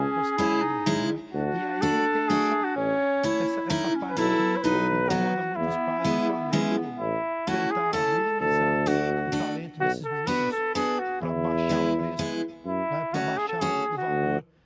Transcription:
Already playing: clarinet C#4, flugelhorn G#4
0.38 steel-string acoustic guitar G#3 C#4 E4, clarinet E4
0.62 clarinet D#4
0.86 steel-string acoustic guitar G#3 C#4 E4
1.32 tuba D2, clarinet D4, flugelhorn F#4
1.82 steel-string acoustic guitar A3 D4 F#4, flugelhorn A4
2.29 steel-string acoustic guitar A3 D4 F#4, flugelhorn G#4
2.64 flugelhorn F#4
2.75 tuba A1, clarinet C#4, flugelhorn C#5
3.23 steel-string acoustic guitar A3 C#4 E4, clarinet E4
3.70 steel-string acoustic guitar A3 C#4 E4, clarinet D#4
3.95 clarinet C#4
4.10 flugelhorn B4
4.17 tuba B1, steel-string acoustic guitar F#3 B3 E4, clarinet E4, flugelhorn A4
4.56 flugelhorn C#5
4.62 tuba B1, steel-string acoustic guitar F#3 B3 D#4, clarinet D#4, flugelhorn B4
5.09 steel-string acoustic guitar F#3 B3 D#4, flugelhorn F#4
5.56 tuba E2, clarinet B3, flugelhorn E4
5.99 clarinet C#4
6.04 steel-string acoustic guitar G#3 B3 E4, clarinet B3
6.52 steel-string acoustic guitar G#3 B3 E4, clarinet C#4
6.77 clarinet B3
6.99 tuba A1, flugelhorn E4
7.47 steel-string acoustic guitar A3 C#4 E4, flugelhorn F#4
7.71 flugelhorn G#4
7.93 steel-string acoustic guitar A3 C#4 E4, flugelhorn A4
8.40 tuba D2, flugelhorn A4
8.86 steel-string acoustic guitar A3 D4 F#4, flugelhorn F#4
9.32 steel-string acoustic guitar A3 D4 F#4
9.79 tuba B1, flugelhorn F#4
10.05 flugelhorn A4
10.27 steel-string acoustic guitar B3 D4 F#4, flugelhorn B4
10.52 flugelhorn A4
10.75 steel-string acoustic guitar B3 D4 F#4, flugelhorn G#4
10.99 flugelhorn F#4
11.21 tuba E2, flugelhorn E4
11.69 steel-string acoustic guitar G#3 B3 E4
12.19 steel-string acoustic guitar G#3 B3 E4
12.65 tuba F#2, flugelhorn E4
13.14 steel-string acoustic guitar A3 C#4 F#4, flugelhorn F#4
13.37 flugelhorn G#4
13.49 flugelhorn A4
13.61 steel-string acoustic guitar A3 C#4 F#4, flugelhorn G#4
13.98 flugelhorn F#4
14.08 tuba D2

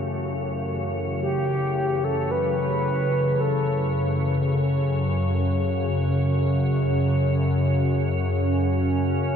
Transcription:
Already playing: synth drone F#2 C#3, analog synth pad C#3 E3 A3, ambient pad C#5
1.21 soft synth lead G4
2.04 soft synth lead A4
2.31 soft synth lead B4
3.40 soft synth lead A4
4.52 analog synth pad F#2
7.76 analog synth pad C#4

